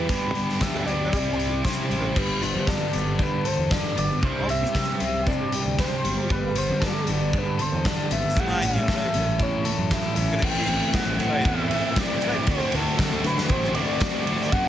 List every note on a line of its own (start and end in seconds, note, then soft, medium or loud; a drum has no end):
0.00 0.62 B4 medium
0.08 0.60 G2 medium
0.08 0.34 G2 medium
0.08 0.59 D3 medium
0.08 0.36 G3 medium
0.08 0.35 B3 medium
0.08 0.33 D4 medium
0.08 0.33 G4 medium
0.08 kick loud
0.08 closed hi-hat medium
0.34 0.59 G3 medium
0.34 0.60 G3 medium
0.34 0.61 B3 medium
0.34 0.62 D4 medium
0.34 0.61 G4 medium
0.34 closed hi-hat medium
0.49 snare soft
0.60 1.09 D2 medium
0.60 1.11 D3 medium
0.60 0.88 G3 medium
0.60 0.88 B3 medium
0.60 0.86 D4 medium
0.60 0.85 G4 medium
0.60 0.86 E5 medium
0.60 kick medium
0.60 snare medium
0.60 closed hi-hat medium
0.86 1.12 G3 soft
0.86 1.12 B3 soft
0.86 1.11 D4 medium
0.86 1.11 G4 medium
0.86 1.60 D5 medium
0.86 closed hi-hat medium
1.12 1.61 C2 medium
1.12 1.62 C3 medium
1.12 1.63 G3 medium
1.12 1.64 C4 medium
1.12 1.65 E4 medium
1.12 1.36 G4 medium
1.12 kick medium
1.12 closed hi-hat medium
1.37 1.62 G3 medium
1.37 1.63 C4 medium
1.37 1.63 E4 medium
1.37 1.64 G4 medium
1.37 closed hi-hat medium
1.63 2.14 C3 medium
1.63 1.91 C3 medium
1.63 1.91 G3 medium
1.63 1.89 C4 medium
1.63 1.88 E4 medium
1.63 1.88 G4 medium
1.63 2.19 C5 medium
1.63 kick loud
1.63 snare medium
1.63 closed hi-hat medium
1.89 2.14 A1 medium
1.89 2.15 G3 soft
1.89 2.15 C4 medium
1.89 2.14 E4 medium
1.89 2.14 G4 medium
1.89 closed hi-hat medium
2.15 2.55 G1 loud
2.15 2.40 G2 medium
2.15 2.40 D3 medium
2.15 2.40 G3 medium
2.15 2.44 B4 medium
2.15 kick loud
2.15 crash medium
2.42 2.65 G2 medium
2.42 2.66 D3 medium
2.42 2.91 B3 medium
2.42 2.69 C5 medium
2.42 closed hi-hat medium
2.54 2.79 G2 medium
2.67 2.91 G2 medium
2.67 2.91 D3 medium
2.67 3.43 A4 medium
2.67 3.19 D5 medium
2.67 kick loud
2.67 snare medium
2.92 3.18 G1 medium
2.92 3.17 G2 medium
2.92 3.17 D3 medium
2.92 3.95 B3 medium
2.92 closed hi-hat medium
3.19 3.42 G2 medium
3.19 3.44 G2 medium
3.19 3.43 D3 medium
3.19 3.70 D4 medium
3.19 3.48 B4 medium
3.19 kick medium
3.44 3.68 G2 medium
3.44 3.69 D3 medium
3.44 4.23 A4 medium
3.44 3.71 C5 medium
3.44 closed hi-hat medium
3.58 3.82 E2 medium
3.70 3.94 G2 medium
3.70 3.94 D3 medium
3.70 4.51 D4 medium
3.70 3.96 D5 medium
3.70 kick loud
3.70 snare loud
3.96 4.09 G1 medium
3.96 4.20 G2 medium
3.96 4.20 D3 medium
3.96 4.23 B3 medium
3.96 4.22 D5 medium
3.96 closed hi-hat medium
4.22 4.64 C2 medium
4.22 4.47 C3 medium
4.22 4.47 G3 medium
4.22 4.47 C4 medium
4.22 4.48 C5 medium
4.22 kick loud
4.48 4.72 C3 medium
4.48 4.72 G3 medium
4.48 4.99 C4 medium
4.48 5.23 E5 medium
4.48 closed hi-hat medium
4.63 4.86 C3 medium
4.73 4.98 C3 medium
4.73 4.98 G3 medium
4.73 5.52 G4 medium
4.73 kick loud
4.73 snare loud
5.00 5.25 C2 medium
5.00 5.24 C3 medium
5.00 5.24 G3 medium
5.00 6.04 C4 medium
5.00 closed hi-hat medium
5.26 5.50 C3 medium
5.26 5.50 G3 medium
5.26 5.78 D4 medium
5.26 5.75 D5 medium
5.26 kick loud
5.52 5.75 C3 medium
5.52 5.76 G3 medium
5.52 6.80 G4 medium
5.52 closed hi-hat medium
5.65 5.89 D2 medium
5.79 6.02 C3 medium
5.79 6.02 G3 medium
5.79 6.04 D4 medium
5.79 6.27 C5 medium
5.79 kick loud
5.79 snare loud
6.04 6.16 G1 medium
6.04 6.28 G2 medium
6.04 6.29 D3 medium
6.04 6.29 G3 medium
6.04 closed hi-hat medium
6.30 6.70 G1 loud
6.30 6.53 G2 medium
6.30 6.53 D3 medium
6.30 7.62 G3 medium
6.30 6.55 B4 loud
6.30 kick loud
6.55 6.79 G2 medium
6.55 6.79 D3 medium
6.55 7.05 B3 medium
6.55 6.86 C5 medium
6.55 closed hi-hat medium
6.69 6.93 G2 medium
6.80 7.05 G2 medium
6.80 7.05 D3 medium
6.80 7.58 A4 medium
6.80 kick loud
6.80 snare loud
6.85 7.39 D5 medium
7.06 7.32 G1 medium
7.06 7.31 G2 medium
7.06 7.31 D3 medium
7.06 8.09 B3 medium
7.06 closed hi-hat medium
7.33 7.57 G2 medium
7.33 7.57 D3 medium
7.33 7.84 D4 medium
7.33 kick loud
7.38 7.61 B4 loud
7.59 7.82 G2 medium
7.59 7.82 D3 medium
7.59 8.39 A4 medium
7.59 7.84 C5 medium
7.59 closed hi-hat medium
7.73 7.96 E2 medium
7.85 8.08 G2 medium
7.85 8.08 D3 medium
7.85 8.36 D4 medium
7.85 8.10 D5 loud
7.85 kick loud
7.85 snare loud
8.11 8.23 G#1 medium
8.11 8.34 G2 medium
8.11 8.34 D3 medium
8.11 8.36 B3 medium
8.11 8.41 E5 loud
8.11 closed hi-hat medium
8.36 8.77 A1 loud
8.36 8.61 A2 medium
8.36 8.61 E3 medium
8.36 9.65 G3 medium
8.36 8.61 A3 medium
8.36 8.67 F#5 loud
8.36 kick loud
8.62 8.86 A2 medium
8.62 8.86 E3 medium
8.62 9.13 C#4 medium
8.62 9.41 E5 loud
8.62 closed hi-hat medium
8.75 8.99 A2 medium
8.88 9.12 A2 medium
8.88 9.12 E3 medium
8.88 9.64 A4 medium
8.88 kick loud
8.88 snare medium
9.14 9.38 A1 medium
9.14 9.37 A2 medium
9.14 9.37 E3 medium
9.14 10.16 C#4 medium
9.14 closed hi-hat medium
9.39 9.63 A2 medium
9.39 9.63 E3 medium
9.39 9.90 E4 medium
9.39 9.89 C#5 loud
9.39 kick loud
9.65 9.88 A2 medium
9.65 9.89 E3 medium
9.65 10.42 A4 medium
9.65 closed hi-hat medium
9.78 10.02 F#2 medium
9.91 10.14 A2 medium
9.91 10.15 E3 medium
9.91 10.42 E4 medium
9.91 10.40 E5 medium
9.91 kick loud
9.91 snare loud
10.16 10.29 A1 medium
10.16 10.40 A2 medium
10.16 10.40 E3 medium
10.16 10.43 C#4 medium
10.16 closed hi-hat medium
10.42 10.54 A1 medium
10.42 10.66 A2 medium
10.42 10.67 E3 medium
10.42 10.68 A3 medium
10.42 10.69 C4 medium
10.42 10.68 E4 medium
10.42 10.91 G5 loud
10.42 kick loud
10.42 crash loud
10.66 10.79 A1 medium
10.66 10.91 A2 medium
10.66 10.91 E3 medium
10.66 10.92 A3 medium
10.66 10.93 C4 medium
10.66 10.92 E4 loud
10.66 ride medium
10.92 11.17 A2 medium
10.92 11.05 A2 medium
10.92 11.17 E3 medium
10.92 11.18 A3 medium
10.92 11.19 C4 loud
10.92 11.18 E4 medium
10.92 11.42 F#5 medium
10.92 kick loud
10.92 snare loud
10.92 ride medium
11.06 11.18 A1 medium
11.18 11.43 A2 medium
11.18 11.46 A2 loud
11.18 11.43 E3 medium
11.18 11.44 A3 medium
11.18 11.44 C4 medium
11.18 11.45 E4 medium
11.18 ride medium
11.44 11.69 E2 medium
11.44 11.69 A2 medium
11.44 11.69 E3 medium
11.44 11.70 A3 medium
11.44 11.70 C4 medium
11.44 11.71 E4 medium
11.44 12.00 E5 loud
11.44 kick loud
11.44 ride medium
11.70 11.95 A2 medium
11.70 11.96 E3 medium
11.70 11.96 A3 medium
11.70 11.96 C4 medium
11.70 11.96 E4 medium
11.70 ride medium
11.96 12.21 A2 medium
11.96 12.21 E3 medium
11.96 12.21 A3 medium
11.96 12.22 C4 medium
11.96 12.22 E4 loud
11.96 12.52 D5 medium
11.96 kick loud
11.96 snare loud
11.96 ride loud
12.22 12.46 A2 medium
12.22 12.46 E3 medium
12.22 12.46 A3 medium
12.22 12.47 C4 medium
12.22 12.47 E4 medium
12.22 ride medium
12.47 12.59 D2 medium
12.47 12.72 D3 medium
12.47 12.72 A3 medium
12.47 12.74 C4 loud
12.47 12.73 D4 loud
12.47 12.73 F#4 medium
12.47 12.76 C5 loud
12.47 kick loud
12.47 ride loud
12.72 12.85 D2 medium
12.72 12.97 D3 medium
12.72 12.97 A3 medium
12.72 12.98 C4 medium
12.72 12.98 D4 medium
12.72 12.98 F#4 medium
12.72 13.25 A4 loud
12.72 ride medium
12.98 13.23 D3 medium
12.98 13.11 D3 medium
12.98 13.23 A3 medium
12.98 13.24 C4 medium
12.98 13.24 D4 loud
12.98 13.24 F#4 loud
12.98 kick loud
12.98 snare loud
12.98 ride loud
13.12 13.23 D2 medium
13.24 13.51 D3 loud
13.24 13.48 D3 medium
13.24 13.49 A3 medium
13.24 13.50 C4 medium
13.24 13.49 D4 medium
13.24 13.50 F#4 medium
13.24 13.53 B4 medium
13.24 ride medium
13.38 snare medium
13.49 13.74 A1 medium
13.49 13.74 D3 medium
13.49 13.74 A3 loud
13.49 13.75 C4 medium
13.49 13.75 D4 medium
13.49 13.75 F#4 medium
13.49 13.75 C5 loud
13.49 kick loud
13.49 ride medium
13.75 13.99 D3 medium
13.75 14.00 A3 medium
13.75 14.00 C4 medium
13.75 14.00 D4 loud
13.75 14.00 F#4 medium
13.75 13.99 D5 medium
13.75 ride medium
14.00 14.25 D3 medium
14.00 14.25 A3 loud
14.00 14.25 C4 loud
14.00 14.26 D4 medium
14.00 14.26 F#4 loud
14.00 14.53 D5 loud
14.00 kick loud
14.00 snare loud
14.00 ride loud
14.26 14.50 D3 medium
14.26 14.51 A3 medium
14.26 14.50 C4 medium
14.26 14.51 D4 medium
14.26 14.51 F#4 medium
14.26 ride medium
14.51 14.64 F#2 medium
14.51 14.68 F#3 medium
14.51 14.68 A#3 medium
14.51 14.68 C#4 medium
14.51 14.68 F#4 loud
14.51 14.68 F#5 loud
14.51 kick loud
14.51 ride loud